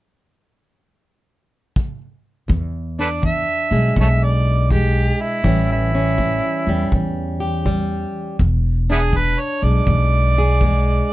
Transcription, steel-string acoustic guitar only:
2.48 3.18 E2 medium
2.99 5.41 D4 medium
3.22 3.91 E2 medium
3.72 4.70 G#3 medium
3.96 4.65 E2 medium
4.71 5.40 E2 medium
4.71 5.42 G#3 medium
5.44 6.13 A2 medium
5.44 8.93 E3 medium
5.44 6.67 G3 medium
5.44 5.94 C#4 medium
5.95 8.37 C#4 soft
6.18 6.87 A2 medium
6.69 7.65 G3 medium
6.92 7.61 A2 medium
7.40 8.36 G4 medium
7.65 8.34 A2 medium
7.65 8.39 G3 medium
8.41 9.09 E2 medium
8.90 11.12 D4 medium
9.14 9.82 E2 medium
9.64 10.61 G#3 medium
9.88 10.56 E2 medium
10.38 11.12 G#4 medium
10.62 11.12 E2 medium
10.62 11.12 G#3 medium

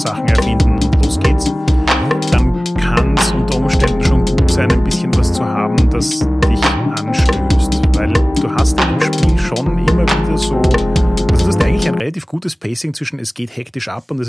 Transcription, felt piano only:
0.00 0.60 D#3 medium
0.00 0.37 G3 medium
0.17 1.25 C4 medium
0.38 1.23 G3 medium
0.60 0.80 D#3 medium
0.82 1.02 D#3 medium
1.03 1.45 D#3 medium
1.25 2.10 G3 medium
1.46 1.66 D#3 loud
1.68 2.33 D#3 medium
1.89 2.33 C4 medium
2.11 2.33 G3 medium
2.33 2.53 F3 medium
2.54 2.74 F3 medium
2.76 3.18 F3 medium
2.97 3.82 G#3 medium
3.19 3.39 F3 loud
3.41 4.04 F3 medium
3.62 4.70 C4 medium
3.84 4.69 G#3 medium
4.05 4.25 F3 loud
4.27 4.47 F3 medium
4.49 4.90 F3 medium
4.70 5.55 G#3 medium
4.92 5.12 F3 medium
5.13 5.78 F3 medium
5.35 5.78 C4 medium
5.56 5.78 G#3 medium
5.78 5.98 D#3 medium
5.99 6.20 D#3 medium
6.21 6.63 D#3 medium
6.43 7.27 G3 medium
6.64 6.84 D#3 medium
6.86 7.49 D#3 medium
7.07 8.15 C4 medium
7.29 8.14 G3 medium
7.51 7.71 D#3 medium
7.72 7.92 D#3 medium
7.94 8.35 D#3 medium
8.15 9.00 G3 medium
8.37 8.57 D#3 loud
8.59 9.23 D#3 medium
8.80 9.23 C4 medium
9.02 9.23 G3 medium
9.23 9.43 F3 medium
9.45 9.65 F3 medium
9.66 10.08 F3 medium
9.88 10.73 G#3 medium
10.10 10.29 F3 loud
10.31 10.95 F3 medium
10.53 11.61 C4 medium
10.74 11.59 G#3 medium
10.96 11.16 F3 loud
11.17 11.38 F3 medium
11.39 11.81 F3 medium
11.61 12.00 G#3 medium
11.82 12.00 F3 medium

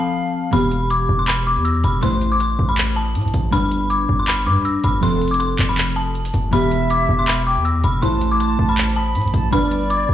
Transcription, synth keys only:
0.00 0.49 F3 medium
0.00 0.50 C4 medium
0.00 0.50 A4 medium
0.51 1.99 E3 medium
0.51 2.00 B3 medium
0.51 2.01 G4 medium
2.01 3.49 A3 medium
2.01 3.50 E4 medium
2.01 3.51 C5 medium
3.51 4.44 G3 medium
3.51 4.45 D4 medium
3.51 4.45 B4 medium
4.46 5.02 G3 medium
4.46 5.03 D4 soft
4.46 5.03 B4 medium
5.01 6.49 F3 medium
5.01 6.50 C4 medium
5.01 6.50 A4 medium
6.51 7.99 E3 medium
6.51 8.00 B3 medium
6.51 8.01 G4 medium
8.01 9.49 A3 medium
8.01 9.50 E4 medium
8.01 9.50 C5 medium
9.51 10.14 G3 medium
9.51 10.14 D4 medium
9.51 10.14 B4 medium

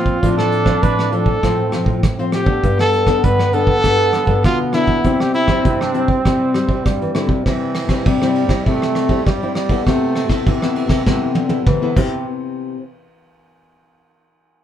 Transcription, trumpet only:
0.00 0.37 F4 loud
0.38 0.84 A4 loud
0.82 1.12 B4 loud
1.12 2.02 A4 loud
2.34 2.76 G4 loud
2.80 3.25 A4 loud
3.24 3.55 B4 loud
3.54 4.44 A4 loud
4.45 4.59 F4 loud
4.74 5.22 E4 loud
5.20 5.33 G4 medium
5.34 5.82 E4 loud
5.81 6.10 D4 medium
6.09 7.15 C4 medium

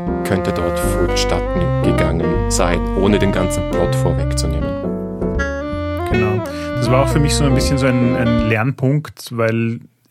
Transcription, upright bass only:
0.07 0.78 D2 medium
0.82 1.54 G1 medium
1.58 2.16 C2 medium
2.20 muted upright bass stroke soft
2.33 3.05 G1 medium
3.09 3.80 F1 medium
3.84 4.56 C2 medium
4.59 5.18 G1 medium
5.21 5.34 F#1 medium
5.35 5.70 D2 medium
5.72 6.08 F2 medium
6.11 6.69 E2 medium
6.73 6.86 B2 medium
6.86 7.58 B1 medium
7.62 8.34 D#2 medium
8.38 8.52 A#2 medium

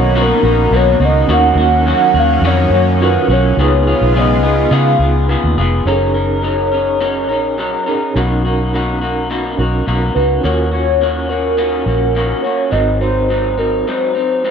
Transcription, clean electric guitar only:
0.00 0.14 A#3 soft
0.00 0.15 D#4 medium
0.00 0.14 F#4 medium
0.15 0.43 B2 medium
0.15 0.44 A#3 medium
0.15 0.44 D#4 medium
0.15 0.42 F#4 loud
0.43 0.72 A#3 soft
0.43 0.73 D#4 medium
0.43 0.72 F#4 medium
0.72 1.01 B2 medium
0.72 1.01 A#3 medium
0.72 1.00 D#4 medium
0.72 0.99 F#4 medium
1.00 1.28 A#3 soft
1.00 1.29 D#4 soft
1.00 1.28 F#4 medium
1.29 1.57 D#3 medium
1.29 1.57 A#3 medium
1.29 1.58 C#4 medium
1.29 1.56 F#4 medium
1.57 1.85 A#3 medium
1.57 1.86 C#4 medium
1.57 1.86 F#4 medium
1.86 2.15 D#3 medium
1.86 2.15 A#3 medium
1.86 2.14 C#4 medium
1.86 2.13 F#4 medium
2.15 2.43 A#3 soft
2.15 2.43 C#4 soft
2.15 2.43 F#4 medium
2.44 2.72 D#3 medium
2.44 2.73 A#3 medium
2.44 2.72 C#4 medium
2.44 2.71 F#4 medium
2.72 3.00 A#3 medium
2.72 3.01 C#4 medium
2.72 3.01 F#4 medium
3.01 3.29 D#3 medium
3.01 3.30 A#3 medium
3.01 3.30 C#4 medium
3.01 3.28 F#4 medium
3.30 3.59 A#3 soft
3.30 3.59 C#4 medium
3.30 3.58 F#4 medium
3.59 3.87 C#3 medium
3.59 3.87 B3 medium
3.59 3.86 F4 medium
3.59 3.86 G#4 medium
3.87 4.15 B3 medium
3.87 4.15 F4 medium
3.87 4.15 G#4 medium
4.14 4.43 C#3 medium
4.14 4.44 B3 medium
4.14 4.43 F4 medium
4.14 4.42 G#4 medium
4.43 4.70 B3 soft
4.43 4.71 F4 medium
4.43 4.71 G#4 medium
4.71 5.00 C#3 medium
4.71 5.00 B3 medium
4.71 5.00 F4 medium
4.71 4.99 G#4 loud
5.00 5.28 B3 soft
5.00 5.29 F4 soft
5.00 5.29 G#4 medium
5.29 5.58 C#3 medium
5.29 5.58 B3 medium
5.29 5.58 F4 medium
5.29 5.57 G#4 medium
5.58 5.87 B3 medium
5.58 5.87 F4 medium
5.58 5.86 G#4 medium
5.86 6.15 F#3 medium
5.86 6.15 C#4 medium
5.86 6.14 D#4 medium
5.86 6.13 A#4 medium
6.14 6.42 C#4 soft
6.14 6.43 D#4 soft
6.14 6.43 A#4 medium
6.42 6.71 F#3 medium
6.42 6.72 C#4 medium
6.42 6.72 D#4 medium
6.42 6.70 A#4 medium
6.72 6.99 C#4 soft
6.72 7.00 D#4 soft
6.72 7.00 A#4 soft
7.00 7.29 F#3 medium
7.00 7.29 C#4 medium
7.00 7.29 D#4 medium
7.00 7.28 A#4 medium
7.29 7.58 C#4 soft
7.29 7.58 D#4 medium
7.29 7.58 A#4 soft
7.58 7.86 F#3 medium
7.58 7.87 C#4 medium
7.58 7.86 D#4 medium
7.58 7.85 A#4 medium
7.86 8.16 C#4 medium
7.86 8.16 D#4 medium
7.86 8.15 A#4 medium
8.16 8.44 B2 medium
8.16 8.44 A#3 medium
8.16 8.44 D#4 medium
8.16 8.43 F#4 medium
8.45 8.73 A#3 medium
8.45 8.73 D#4 soft
8.45 8.73 F#4 medium
8.73 9.01 B2 medium
8.73 9.02 A#3 medium
8.73 9.01 D#4 medium
8.73 9.00 F#4 medium
9.01 9.29 A#3 soft
9.01 9.29 D#4 medium
9.01 9.30 F#4 medium
9.30 9.58 B2 medium
9.30 9.58 A#3 medium
9.30 9.59 D#4 medium
9.30 9.58 F#4 medium
9.59 9.86 A#3 soft
9.59 9.87 D#4 medium
9.59 9.87 F#4 medium
9.87 10.15 B2 medium
9.87 10.16 A#3 medium
9.87 10.15 D#4 medium
9.87 10.14 F#4 medium
10.16 10.43 A#3 soft
10.16 10.44 D#4 soft
10.16 10.44 F#4 soft
10.43 10.72 D#3 medium
10.43 10.72 A#3 medium
10.43 10.72 C#4 medium
10.43 10.70 F#4 medium
10.71 11.00 A#3 soft
10.71 11.01 C#4 soft
10.71 11.00 F#4 soft
11.01 11.29 D#3 soft
11.01 11.30 A#3 medium
11.01 11.29 C#4 medium
11.01 11.28 F#4 medium
11.29 11.57 A#3 soft
11.29 11.57 C#4 soft
11.29 11.58 F#4 soft
11.57 11.86 D#3 medium
11.57 11.87 A#3 medium
11.57 11.87 C#4 medium
11.57 11.85 F#4 medium
11.86 12.15 A#3 soft
11.86 12.16 C#4 soft
11.86 12.15 F#4 soft
12.15 12.44 D#3 medium
12.15 12.44 A#3 medium
12.15 12.44 C#4 medium
12.15 12.43 F#4 medium
12.44 12.72 A#3 soft
12.44 12.72 C#4 soft
12.44 12.72 F#4 medium
12.71 13.00 G#2 medium
12.71 13.01 F#3 medium
12.71 13.01 C4 medium
12.71 13.00 D#4 medium
13.01 13.29 F#3 soft
13.01 13.29 C4 medium
13.01 13.29 D#4 medium
13.29 13.58 G#2 medium
13.29 13.58 F#3 medium
13.29 13.58 C4 medium
13.29 13.56 D#4 medium
13.58 13.86 F#3 soft
13.58 13.87 C4 soft
13.58 13.86 D#4 medium
13.87 14.16 G#2 medium
13.87 14.16 F#3 medium
13.87 14.15 C4 medium
13.87 14.14 D#4 medium
14.15 14.43 F#3 soft
14.15 14.44 C4 soft
14.15 14.44 D#4 soft
14.43 14.50 G#2 medium
14.43 14.50 F#3 medium
14.43 14.50 C4 medium
14.43 14.50 D#4 medium

